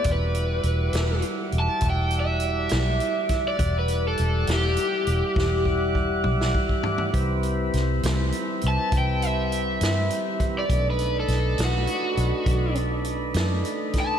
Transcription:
<<
  \new Staff \with { instrumentName = "Overdriven electric guitar" } { \time 12/8 \key e \minor \tempo 4. = 68 b'2 r8 a''8 g''8 e''2~ e''16 d''16~ | d''16 b'8 a'8. g'2 r2 r8 | r2 r8 a''8 g''8 e''2~ e''16 d''16~ | d''16 b'8 a'8. fis'2 r2 a''8 | }
  \new Staff \with { instrumentName = "Tonewheel organ" } { \time 12/8 \key e \minor <g e' fis' d''>1. | <g e' d'' fis''>1. | <g c' e' b'>1. | <a d' dis' b'>1. | }
  \new Staff \with { instrumentName = "Fingered electric bass" } { \clef bass \time 12/8 \key e \minor e,,4 e,,8 e,,8 r8 e,,16 r16 e,,4. b,,8 r4 | e,,4 e,,8 e,,8 r8 e,,16 r16 e,,4. b,,8 r4 | c,4 c,8 c,8 r8 c,16 r16 c,4. g,8 r4 | b,,4 b,,8 b,,8 r8 b,,16 r16 b,,4. fis,8 r4 | }
  \new DrumStaff \with { instrumentName = "Drums" } \drummode { \time 12/8 <hh bd>8 hh8 hh8 <hh sn>8 hh8 hh8 <hh bd>8 hh8 hh8 <hh sn>8 hh8 <hh bd sn>8 | <hh bd>8 hh8 hh8 <hh sn>8 hh8 hh8 <bd sn>8 bd8 bd8 toml16 sn16 bd16 bd16 tomfh16 tomfh16 | <hh bd>8 hh8 <hh sn>8 <hh sn>8 hh8 hh8 <hh bd>8 hh8 hh8 <hh sn>8 hh8 <hh bd>8 | <hh bd>8 hh8 <hh sn>8 <hh sn>8 hh8 hh8 <hh bd>8 hh8 hh8 <hh sn>8 hh8 <hh bd sn>8 | }
>>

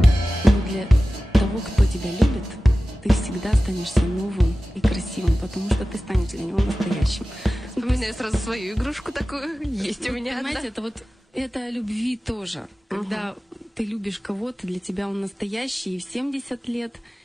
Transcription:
\new DrumStaff \with { instrumentName = "Drums" } \drummode { \time 4/4 \tempo 4 = 137 <cymc bd>8 <hho hhp>8 <hho hhp bd sn>8 <hho hhp>8 <hho hhp bd>8 <hho hhp>8 <hho hhp bd sn>8 <hho hhp>8 | <hho hhp bd>8 <hho hhp>8 <hho hhp bd sn>8 <hho hhp>8 <hho hhp bd>8 <hho hhp>8 <hho hhp bd sn>8 <hho hhp>8 | <hho hhp bd>8 <hho hhp>8 <hho hhp bd sn>8 <hho hhp>8 <hho hhp bd>8 <hho hhp>8 <hho hhp bd sn>8 <hho hhp>8 | <hho hhp bd>8 <hho hhp>8 <hho hhp bd sn>8 <hho hhp>8 <hho hhp bd>8 <hho hhp>8 <bd sn>16 sn16 sn16 sn16 |
<hho hhp bd>8 <hho hhp>8 <hho hhp bd sn>8 <hho hhp>8 <hho hhp bd>8 <hho hhp>8 <hho hhp bd sn>8 <hho hhp>8 | <hho hhp bd>8 <hho hhp>8 <hho hhp bd sn>8 <hho hhp>8 <hho hhp bd>8 <hho hhp>8 <hho hhp bd sn>8 <hho hhp>8 | <hho hhp bd>8 <hho hhp>8 <hho hhp bd sn>8 <hho hhp>8 <hho hhp bd>8 <hho hhp>8 <hho hhp bd sn>8 <hho hhp>8 | <hho hhp bd>8 <hho hhp>8 <hho hhp bd sn>8 <hho hhp>8 <bd sn>8 tommh16 tommh16 <bd toml>8 tomfh16 tomfh16 | }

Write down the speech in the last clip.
Но для того, кто тебя любит, ты всегда останешься новым и красивым, потому что ты станешь для него настоящим. Вспоминаю сразу свою игрушку такую. Есть у Ну, меня Понимаете, одна. это вот это о любви тоже. Когда ты любишь кого-то, для тебя он настоящий и в 70 лет,